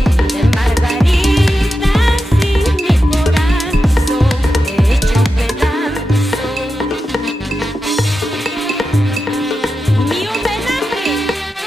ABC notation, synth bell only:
X:1
M:4/4
L:1/16
Q:"Swing 16ths" 1/4=127
K:C
V:1 name="Synth bell"
z D z2 D z2 D z2 D z2 D z2 | D z2 D z2 D z2 D z2 D z2 D | z2 D z2 D z2 D z A C z2 C A | D z2 D z2 D z2 D z2 D z2 D |
z2 D z2 D z2 D z2 D z2 D z | z D z2 D z2 D z2 D z2 D z2 |]